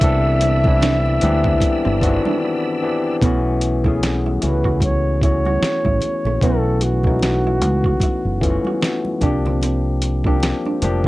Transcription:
Already playing: D3 E3 G3 C4 D4 G4 A4 D5 E5 B5 E6
0.01 C2 E3 B3 C4 D4 A4, kick, closed hi-hat
0.41 C4, closed hi-hat, muted conga
0.64 E3 B3 C4 D4 E4, kick, high conga
0.81 D4, snare, closed hi-hat, muted conga
1.06 high conga
1.21 D2 E3 B3 C4 D4 G4, muted hollow-body jazz guitar stroke, closed hi-hat, muted conga, high conga, low conga
1.44 E4, kick
1.61 muted fingered electric bass stroke, kick, closed hi-hat, muted conga, high conga
1.85 G1 C4
2.02 D#3 B3 C4 D4 F#4, muted hollow-body jazz guitar stroke, kick, closed hi-hat, muted conga
2.08 E3
2.25 D4, high conga
2.82 E3 B3 C4 D4 G4
3.22 B1 E3 A3 B3 C#4 F#4, kick, closed hi-hat
3.61 muted hollow-body jazz guitar stroke, closed hi-hat
3.84 E3 A3 B3 C#4 E4 G#4, kick, high conga
4.03 snare, closed hi-hat
4.26 E4, high conga
4.41 C#2 E3 A3 B3 C#4 F#4 B4, muted hollow-body jazz guitar stroke, closed hi-hat, high conga, low conga
4.64 F#4, kick
4.80 C#5, muted hollow-body jazz guitar stroke, kick, closed hi-hat, muted conga, high conga
5.21 E3 A3 B3 C#4 E4 F#4 C#5, kick, closed hi-hat, muted conga
5.45 F#4, high conga
5.62 snare, closed hi-hat, muted conga
5.85 A1 E4, kick, high conga
6.01 muted hollow-body jazz guitar stroke, closed hi-hat, low conga
6.25 A#1 A3, low conga
6.41 B1 E3 A3 B3 C#4 F#4 A4, kick, closed hi-hat
6.81 F#4, muted hollow-body jazz guitar stroke, closed hi-hat, muted conga
7.03 E3 A3 B3 C#4 E4, kick, high conga
7.07 D#4
7.19 snare, closed hi-hat, muted conga
7.45 E4, high conga
7.61 C#2, muted hollow-body jazz guitar stroke, closed hi-hat, high conga, low conga
7.84 F#4, kick
8.00 E4, muted fingered electric bass stroke, kick, closed hi-hat, muted conga, high conga
8.25 F#1
8.41 E3 A3 B3 C#4 F4, muted hollow-body jazz guitar stroke, kick, closed hi-hat
8.50 F#4
8.65 F#4, high conga
8.81 muted hollow-body jazz guitar stroke, snare, closed hi-hat, muted conga
9.05 high conga
9.21 C2 F3 A#3 C4 D4 G4, kick, closed hi-hat, muted conga, low conga
9.46 C4, low conga
9.62 C4, closed hi-hat, muted conga
10.02 muted hollow-body jazz guitar stroke, closed hi-hat
10.24 F3 A#3 C4 D4 G4, kick, high conga
10.40 snare, closed hi-hat, muted conga
10.65 D4, high conga
10.82 F1 F3 A#3 C4 D4 G4, muted hollow-body jazz guitar stroke, closed hi-hat, muted conga, high conga, low conga

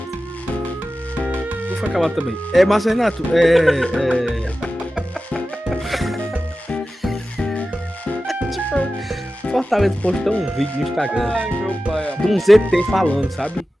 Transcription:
Already playing: F4
0.13 C2, high timbale, long guiro
0.48 C2 C4 F4 G#4, high conga, high timbale, low timbale, short guiro
0.65 high timbale, short guiro
0.82 C2 A#4, high timbale, long guiro
1.17 C4 E4 G4, high conga, high timbale, short guiro
1.34 high timbale, short guiro
1.51 G2, high timbale, long guiro
1.86 G2 C4 E4 G4, high conga, high timbale, low timbale, short guiro
2.03 high timbale, short guiro
2.20 F2 G#4, high timbale, long guiro
2.55 C4 F4 G#4, high conga, high timbale, short guiro
2.72 high timbale, short guiro
2.89 C2 G#4, high timbale, long guiro
3.24 C2 C4 F4 G#4 A#4, high conga, high timbale, low timbale, short guiro
3.41 G#4, high timbale, short guiro
3.58 F2 F4, high timbale, long guiro
3.76 F4
3.93 C4 F4 G4 G#4, high conga, high timbale, short guiro
4.11 high timbale, short guiro
4.28 C2 F4, high timbale, long guiro
4.45 C4
4.62 C2 C4 F4 G#4, high conga, high timbale, short guiro
4.80 C5, high timbale, short guiro
4.97 F2, cowbell, long guiro
5.31 C4 F4 G#4, high conga, short guiro
5.49 D#5, short guiro
5.66 C2 C4 F4 G#4, cowbell, low conga, long guiro
5.84 F5, high conga
6.00 G#2 C4 F4 G#4, high conga, low timbale, short guiro
6.18 D#5, short guiro
6.35 D#2, cowbell, long guiro
6.69 A#3 D#4 G4, high conga, short guiro
6.87 short guiro
7.03 A#1 A#3 D#4 G4, cowbell, low conga, long guiro
7.38 G2 A#3 D#4 G4, high conga, short guiro
7.56 F5, short guiro
7.73 F2, cowbell, long guiro
8.06 C4 F4 G#4, high conga, short guiro
8.25 G5, short guiro
8.41 C2 C4 F4 G#4, cowbell, low conga, long guiro
8.58 G#5
8.75 G#2 C4 F4 G#4, high conga, short guiro
8.93 G5, short guiro
9.10 C2, cowbell, long guiro
9.44 C4 E4 G4, high conga, short guiro
9.62 short guiro
9.78 G2 C4 E4 G4, cowbell, low conga, long guiro
9.97 high conga
10.13 E2 C4 E4 G4, high conga, low timbale, short guiro
10.31 F5, short guiro
10.48 F2, cowbell, long guiro
10.82 C4 F4 G#4, high conga, short guiro
11.00 G#5, short guiro
11.16 C2 C4 F4 G#4, cowbell, low conga, long guiro
11.34 A#5
11.51 G#2 C4 F4 G#4, high conga, short guiro
11.69 G5, short guiro
11.85 D#2, cowbell, low conga, long guiro
12.19 A#3 D#4 G4, high conga, short guiro
12.37 A#5, short guiro
12.54 A#1 A#3 D#4 G4, cowbell, low conga, long guiro
12.72 C6
12.88 G2 A#3 D#4 G4, high conga, low conga, short guiro
13.06 C5, short guiro
13.23 F2, cowbell, long guiro
13.57 C4 F4, high conga

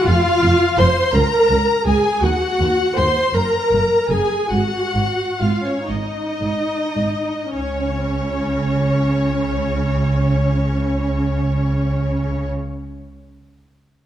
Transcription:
0.06 F1 F2 F4 F5
0.42 F1 F2
0.78 F1 F2 C5 C6
1.14 C#2 A#4 A#5
1.50 C#2
1.86 C#2 G#4 G#5
2.22 D#2 F#4 F#5
2.59 D#2
2.97 D#2 C5 C6
3.34 F#1 F#2 A#4 A#5
3.72 F#1 F#2
4.10 F#1 F#2 G#4 G#5
4.51 G#1 G#2 F#4 F#5
4.95 G#1 G#2
5.41 G#1 G#2 F4 F5
5.65 C#4 C#5
5.88 G#1 G#2 D#4 D#5
6.41 G#1 G#2
6.97 G#1 G#2
7.53 C#2 C#3 C#4 C#5

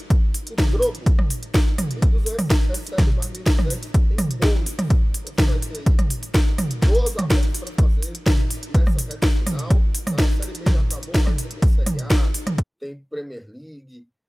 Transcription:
0.10 kick, closed hi-hat
0.34 open hi-hat
0.47 closed hi-hat
0.58 kick, cross-stick, snare, closed hi-hat, mid tom
0.82 open hi-hat
0.95 closed hi-hat
1.06 kick, closed hi-hat
1.19 cross-stick, mid tom
1.30 open hi-hat
1.43 closed hi-hat
1.54 kick, snare, closed hi-hat
1.78 cross-stick, mid tom, open hi-hat
1.91 closed hi-hat
2.02 kick, closed hi-hat
2.26 open hi-hat
2.39 cross-stick, mid tom, open hi-hat
2.50 kick, snare, closed hi-hat
2.74 open hi-hat
2.87 closed hi-hat
2.98 kick, cross-stick, snare, closed hi-hat, mid tom
3.22 open hi-hat
3.35 closed hi-hat
3.46 kick, snare, closed hi-hat
3.59 cross-stick, mid tom
3.70 open hi-hat
3.83 closed hi-hat
3.94 kick, closed hi-hat
4.18 cross-stick, mid tom, open hi-hat
4.31 closed hi-hat
4.42 kick, snare, closed hi-hat
4.66 open hi-hat
4.79 cross-stick, closed hi-hat, mid tom
4.90 kick, closed hi-hat
5.14 open hi-hat
5.27 closed hi-hat
5.38 kick, cross-stick, snare, closed hi-hat, mid tom
5.62 open hi-hat
5.75 closed hi-hat
5.86 kick, closed hi-hat
5.99 cross-stick, closed hi-hat, mid tom
6.10 open hi-hat
6.23 open hi-hat
6.34 kick, snare, closed hi-hat
6.58 cross-stick, mid tom, open hi-hat
6.71 closed hi-hat
6.82 kick, snare, closed hi-hat
6.95 closed hi-hat
7.06 open hi-hat
7.19 cross-stick, closed hi-hat, mid tom
7.30 kick, snare, closed hi-hat
7.43 closed hi-hat
7.54 open hi-hat
7.67 closed hi-hat
7.78 kick, closed hi-hat
8.03 open hi-hat
8.15 closed hi-hat
8.26 kick, cross-stick, snare, closed hi-hat, mid tom
8.51 open hi-hat
8.63 closed hi-hat
8.74 kick, closed hi-hat
8.87 cross-stick, mid tom
8.99 open hi-hat
9.11 closed hi-hat
9.22 kick, snare, closed hi-hat
9.47 cross-stick, mid tom, open hi-hat
9.59 closed hi-hat
9.70 kick, closed hi-hat
9.95 open hi-hat
10.07 cross-stick, mid tom, open hi-hat
10.18 kick, snare, closed hi-hat
10.42 open hi-hat
10.55 closed hi-hat
10.66 kick, cross-stick, snare, closed hi-hat, mid tom
10.91 open hi-hat
11.03 closed hi-hat
11.14 kick, snare, closed hi-hat
11.27 cross-stick, mid tom
11.38 open hi-hat
11.51 closed hi-hat
11.62 kick, closed hi-hat
11.86 cross-stick, mid tom, open hi-hat
11.99 closed hi-hat
12.10 kick, snare, closed hi-hat
12.34 open hi-hat
12.47 cross-stick, closed hi-hat, mid tom
12.58 kick, closed hi-hat

